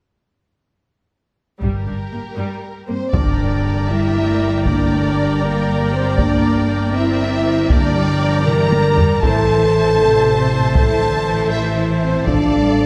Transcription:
1.61 G1 G2 G3 G4 A#4, taiko
1.86 G2 D4
2.12 G2 A#3
2.37 G2 G3
2.88 G2 A#3 C4 C5
3.12 G1 G3 D4 G4 A#4 D5 G5 A#5, taiko, impact
3.89 G3 E4 E5
4.15 A3
4.40 G3
4.66 A#3 D4 D5, taiko
4.91 A3
5.17 G3
5.42 A#3 A#4
5.92 C4 C5
6.18 A#3 D4 D5, taiko
6.94 C4 E4 E5
7.70 G1 G3 A#3 D4 G4 A#4 D5 G5 A#5, taiko
7.96 G3
8.21 F3
8.46 E3 A#4 A#5, taiko mid
8.72 D3, taiko high
8.97 G3, taiko low
9.22 A1 E3 A3 E4 A4 C5 E5 A5, taiko
10.00 C3
10.75 E3 A4 A5, taiko
11.01 D3
11.25 E3
11.52 E4 E5
12.02 C4 C5
12.27 A1 F3 D4 A4 D5 F5 A5, taiko
12.52 G3
12.78 F3

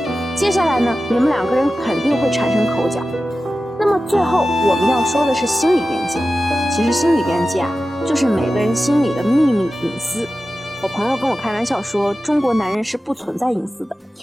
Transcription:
0.05 E2 D5
0.41 E4
0.76 G4
1.10 B4 C#5
1.44 G4
1.78 E4
1.85 D5
2.10 B2 E5
2.45 E4
2.79 G4
3.13 B4
3.45 G4
3.80 E4
4.12 E2 A5
4.48 E4
4.82 G4
5.15 C#5
5.48 G4
5.62 G5
5.80 E4
6.15 F2 G#5
6.51 D4
6.87 F4 B4 A#5
7.24 F#2
7.61 C#4 C#5
8.01 E4 A#4
8.36 B1 B3 F#4
8.40 B4 C#5
9.71 D5
12.40 C#6

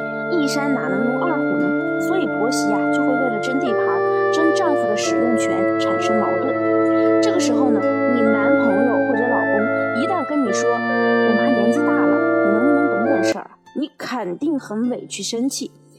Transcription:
Already playing: D3 A3 F5
0.85 C4
1.32 D4
1.80 E4
2.26 D4 F5
3.21 F4
3.66 A#2 G4 D5
4.61 F4
5.03 A2 E4 C#5 E5
5.99 F4
6.45 E4 A4
7.35 D4
7.79 C#4 C#5 E5
8.26 F5
8.70 G5
9.13 E5 A5
9.59 F5
10.03 E5
10.45 A#2 A#3 D5
10.89 C5
11.33 D5
11.75 D4 F5
12.17 E4
12.59 F4
13.04 A2 E4 C#5 G5

